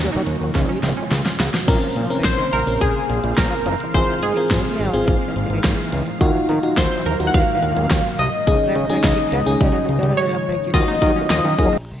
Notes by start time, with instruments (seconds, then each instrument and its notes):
Already playing: string machine D#3 F#3 A#3 F#4
0.12 synth arpeggio sound D#4
0.27 analog synth bass D#2, closed hi-hat
0.41 analog synth bass D#2
0.55 analog synth bass C#2, string machine C#3 F3 G#3 F4, synth arpeggio sound C#4, kick, snare, closed hi-hat
0.69 synth arpeggio sound C#4
0.83 analog synth bass C#2, synth arpeggio sound C4, snare, closed hi-hat
0.97 synth arpeggio sound C#4
1.11 analog synth bass C#2, snare, closed hi-hat
1.26 snare
1.40 analog synth bass C#2, synth arpeggio sound F#4, snare, closed hi-hat
1.54 snare
1.68 analog synth bass A#1, string machine C#3 A#3 C5 F5, fm electric piano C4 C#4 A#4, kick, closed hi-hat, crash
1.96 analog synth bass A#2, closed hi-hat
2.10 fm electric piano C4 C#4 A#4, closed hi-hat
2.24 analog synth bass A#1, analog polysynth C5, kick, snare, closed hi-hat
2.53 analog synth bass A#1, analog polysynth A#4, closed hi-hat
2.67 analog synth bass A#1, fm electric piano C4 C#4 A#4, closed hi-hat
2.81 analog synth bass A#1, analog polysynth G#4, kick, closed hi-hat
3.10 analog synth bass A#1, closed hi-hat
3.24 analog synth bass A#1, closed hi-hat
3.38 analog synth bass A#1, analog polysynth A#4, kick, snare, closed hi-hat
3.66 analog synth bass F#1, closed hi-hat
3.80 closed hi-hat
3.94 analog synth bass G#1, string machine D#3 G#3, fm electric piano C4 F4 G#4, analog polysynth C5, kick, closed hi-hat
4.22 analog synth bass G#2, analog polysynth G#4, closed hi-hat
4.37 fm electric piano C4 F4 A#4, closed hi-hat
4.51 analog synth bass G#1, kick, snare, closed hi-hat
4.79 analog synth bass G#1, closed hi-hat
4.94 analog synth bass G#1, fm electric piano C4 F4 G#4, closed hi-hat
5.08 analog synth bass G#1, kick, closed hi-hat
5.36 analog synth bass G#1, closed hi-hat
5.50 analog synth bass G#1, closed hi-hat
5.64 analog synth bass G#1, kick, snare, closed hi-hat
5.92 analog synth bass C#2, closed hi-hat
6.07 closed hi-hat
6.21 analog synth bass D#2, string machine F#3 A#3, fm electric piano D#4 F4 F#4, kick, closed hi-hat
6.49 analog synth bass D#3, closed hi-hat
6.63 fm electric piano D#4 F4 F#4, closed hi-hat
6.77 analog synth bass D#2, analog polysynth C5, kick, snare, closed hi-hat
7.06 analog synth bass D#2, analog polysynth A#4, closed hi-hat
7.20 analog synth bass D#2, fm electric piano D#4 F4 F#4, closed hi-hat
7.27 analog polysynth F#5
7.34 analog synth bass D#2, analog polysynth F5, kick, closed hi-hat
7.62 analog synth bass D#2, closed hi-hat
7.77 analog synth bass D#2, closed hi-hat
7.91 analog synth bass D#2, kick, snare, closed hi-hat
8.19 analog synth bass C2, analog polysynth D#5, closed hi-hat
8.33 closed hi-hat
8.47 analog synth bass C#2, string machine C#3 G#3 D#4, fm electric piano C#4 D#4 G#4, kick, closed hi-hat
8.75 analog synth bass C#3, closed hi-hat
8.90 fm electric piano C#4 D#4 G#4, closed hi-hat
9.04 analog synth bass C#2, kick, snare, closed hi-hat
9.32 analog synth bass C#2, closed hi-hat
9.46 analog synth bass C#2, fm electric piano C#4 D#4 G#4, closed hi-hat
9.61 analog synth bass C#2, kick, closed hi-hat
9.89 analog synth bass C#2, closed hi-hat
10.03 analog synth bass C#2, closed hi-hat
10.17 analog polysynth C#5
10.74 analog synth bass D#2, string machine D#3 F#3 A#3 F5, fm electric piano D#4 F4 F#4, synth arpeggio sound F4, analog polysynth D#5, kick, closed hi-hat, crash
10.88 synth arpeggio sound D#4
11.02 analog synth bass D#3, fm electric piano D#4 F4 F#4, kick, closed hi-hat
11.16 synth arpeggio sound C#4
11.30 analog synth bass D#2, analog polysynth D#5, snare, closed hi-hat
11.44 analog synth bass D#3, synth arpeggio sound C#4
11.59 analog synth bass D#2, fm electric piano D#4 F4 G#4, kick, closed hi-hat
11.73 synth arpeggio sound C4